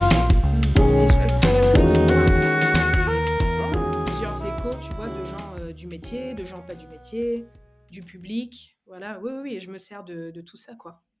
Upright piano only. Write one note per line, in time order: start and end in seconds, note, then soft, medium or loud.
0.75 1.01 D#3 medium
0.75 1.01 G#3 medium
0.75 1.02 C#4 medium
0.75 1.02 G#4 medium
1.74 2.89 D#3 medium
1.74 2.90 G#3 medium
1.74 2.90 C#4 medium
1.74 1.84 F4 medium
1.83 2.94 F#4 medium
3.72 4.66 D#3 medium
3.72 4.66 G#3 medium
3.72 4.67 C#4 medium
3.72 3.82 F4 medium
3.81 4.71 F#4 medium
5.04 5.30 D#3 medium
5.04 5.30 G#3 medium
5.04 5.30 C#4 medium
5.04 5.31 F#4 medium
6.02 6.28 D#3 medium
6.02 6.29 G#3 medium
6.02 6.29 C#4 medium
6.02 6.30 F#4 medium